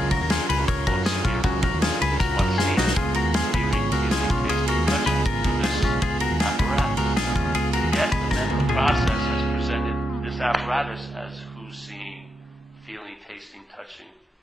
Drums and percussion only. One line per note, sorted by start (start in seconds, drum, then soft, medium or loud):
0.11 kick loud
0.11 ride medium
0.30 snare loud
0.30 ride medium
0.50 ride medium
0.68 kick loud
0.68 ride medium
0.87 kick medium
0.87 ride medium
1.06 snare loud
1.06 ride medium
1.25 kick medium
1.25 ride medium
1.43 kick loud
1.43 ride medium
1.62 kick loud
1.62 ride medium
1.82 snare loud
1.82 ride medium
2.01 ride medium
2.20 kick loud
2.20 ride medium
2.39 kick medium
2.39 ride medium
2.59 snare medium
2.77 snare loud
2.87 snare loud
2.96 kick loud
2.96 ride medium
3.14 ride medium
3.34 snare loud
3.34 ride medium
3.54 kick loud
3.54 ride medium
3.73 kick medium
3.73 ride medium
3.91 ride medium
4.11 snare loud
4.11 ride medium
4.30 kick medium
4.30 ride soft
4.49 ride medium
4.67 ride medium
4.88 snare loud
4.88 ride medium
5.07 ride medium
5.26 kick medium
5.26 ride medium
5.44 kick medium
5.44 ride medium
5.63 snare loud
5.63 ride medium
5.83 kick medium
5.83 ride medium
6.02 kick loud
6.02 ride medium
6.20 ride medium
6.40 snare loud
6.40 ride medium
6.59 kick medium
6.59 ride medium
6.78 kick loud
6.78 ride medium
6.97 ride medium
7.17 snare loud
7.17 ride medium
7.36 kick medium
7.36 ride soft
7.55 ride medium
7.73 ride medium
7.93 snare loud
7.93 ride medium
8.12 kick medium
8.12 ride medium
8.31 kick medium
8.31 snare medium
8.50 high tom medium
8.60 high tom medium
8.69 mid tom medium
8.88 floor tom loud
8.98 floor tom loud
9.08 kick loud
9.08 crash medium